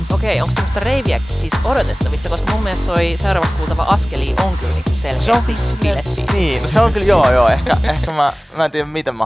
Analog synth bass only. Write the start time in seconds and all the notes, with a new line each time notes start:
0.10 B1
0.34 B1
0.46 B1
0.58 F#1
0.82 F#1
1.05 F#1
1.29 F#1
1.53 F#1
1.77 F#1
2.01 F#1
2.25 F#1
2.37 F#1
2.48 F#1
2.72 F#1
2.96 C#2
3.20 C#2
3.44 C#2
3.67 G#1
3.91 B1
4.15 B1
4.27 B1
4.39 D#2
4.63 D#2
4.86 B1
5.10 B1
5.34 B1
5.58 B1
5.82 B1
6.05 B1
6.17 B1
6.29 B1
6.53 B1
6.77 E1
7.01 E1
7.25 E1
7.48 E2
7.72 B1
7.96 B1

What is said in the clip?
Okei, onko semmoista reiviäkin siis odotettavissa, koska mun mielestä toi seuraavaksi kuultava Askeli on kyllä niinku No selkeästi biletbiisi. Niin, no se on kyllä, joo joo, ehkä, ehkä mä, mä en tiedä miten mä